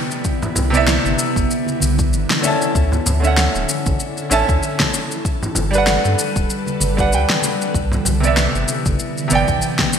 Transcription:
Already playing: C3 D3 B3 E4 D5 E5 G5
0.11 shaker
0.25 kick, shaker
0.42 low conga, shaker
0.56 C2, low conga, shaker
0.70 C3 B3, shaker
0.75 D5 E5
0.88 snare, shaker
1.05 G1, shaker
1.19 shaker
1.36 G1, kick, shaker
1.51 shaker
1.66 high conga, shaker
1.80 C2, high conga, shaker
1.99 kick, shaker
2.13 G1, shaker
2.30 snare, shaker
2.41 D3 C#4, high conga, shaker
2.45 E5 A5
2.62 shaker
2.75 D2 D3 C#4 E4 A4, kick, shaker
2.92 low conga, shaker
3.06 D2, low conga, shaker
3.20 D3 C#4
3.24 E5 F#5, shaker
3.37 snare, shaker
3.55 D1, shaker
3.69 shaker
3.86 A1, kick, high conga, shaker
4.00 shaker
4.17 shaker
4.30 A1 D3 C#4 E5 A5, shaker
4.49 D2, kick, shaker
4.63 shaker
4.80 kick, snare, high conga, shaker
4.94 D3 G3 B4, shaker
5.11 shaker
5.25 kick, shaker
5.43 low conga, shaker
5.55 G1, low conga, shaker
5.71 G3 D4, shaker
5.75 B4 F#5
5.87 snare, shaker
6.05 G2, shaker
6.19 shaker
6.36 D1, kick, shaker
6.50 shaker
6.66 high conga, shaker
6.80 G1, high conga, shaker
6.97 G3 D4 B4 F#5, kick, shaker
7.11 D2 G3 D4 B4 G5, shaker
7.30 snare, shaker
7.42 high conga, shaker
7.62 shaker
7.74 C2 E3 B3 E4, kick, shaker
7.92 low conga, shaker
8.05 C2, low conga, shaker
8.20 C3 B3, shaker
8.25 D5 E5
8.37 snare, shaker
8.55 G1, shaker
8.68 shaker
8.86 G1, kick, high conga, shaker
8.99 shaker
9.18 shaker
9.28 G1 C3 B3, shaker
9.33 D5 G5
9.48 C2, kick, shaker
9.62 shaker
9.79 kick, snare, high conga, shaker
9.93 shaker

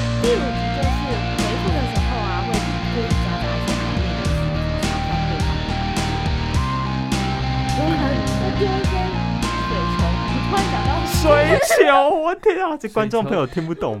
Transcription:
Already playing: A#1 A#2
0.00 F3 D5
0.24 A#1 F3 A#3 F5, snare, open hi-hat
0.40 snare
0.54 A#1 A#3 F4
0.82 A#1 D4 F4 G#5, kick, open hi-hat
1.10 A#1 A#3 D4 F5, snare
1.38 A#1 D4 F4, snare, open hi-hat
1.68 A#3 F4 G5, kick
1.96 A#1 A#2 G#5, kick, open hi-hat
2.28 F3 G5
2.54 A#1 F3 A#3 F5, snare, open hi-hat
2.68 snare
2.83 A#1 A#3 F4 F5
3.11 A#1 D4 F4, kick, open hi-hat
3.39 A#1 A#3 D4 D5
3.68 A#1 D4 F4, snare, open hi-hat
3.96 A#1 A#3 F4, kick
4.25 D#1 D#2 D5, kick, open hi-hat
4.54 D#1 D#3 D#5
4.83 D#1 D#3 G3 G5, snare, open hi-hat
4.97 snare
5.12 D#1 G3 D#4
5.40 D#1 A#3 D#4 A#5, kick, open hi-hat
5.68 D#1 G3 A#3 G5, snare
5.97 D#1 A#3 D#4, snare, open hi-hat
6.26 G3 D#4 A#5, kick
6.54 C2 C3 C6, kick, open hi-hat
6.84 G3 G#5
7.12 C2 G3 C4 G5, snare, open hi-hat
7.39 C2 C4 D#4 G5
7.69 C2 D4, open hi-hat
7.97 C2 C4 D#5
8.25 C2 D4, open hi-hat
8.55 C2 C4 D#4
8.84 A#1 A#2 A#5, kick, open hi-hat
9.13 A#1 F3 G#5
9.41 A#1 F3 A#3 C6, snare, open hi-hat
9.58 snare
9.70 A#1 A#3 F4
9.99 A#1 D4 F4 A#5, kick, open hi-hat
10.26 A#1 A#3 D4 G#5, snare
10.56 A#1 D4 F4 G5, snare, open hi-hat
10.84 A#3 F4, kick
11.12 A#1 A#2 G#5, kick, open hi-hat
11.42 F3

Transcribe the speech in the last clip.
第五集就是回复的时候啊，会故意夹杂一些暧昧的字句，想要看对方的反应啊，就可能会丢一些。水球，我突然讲到水球，我天啊，这观众朋友听不懂吧？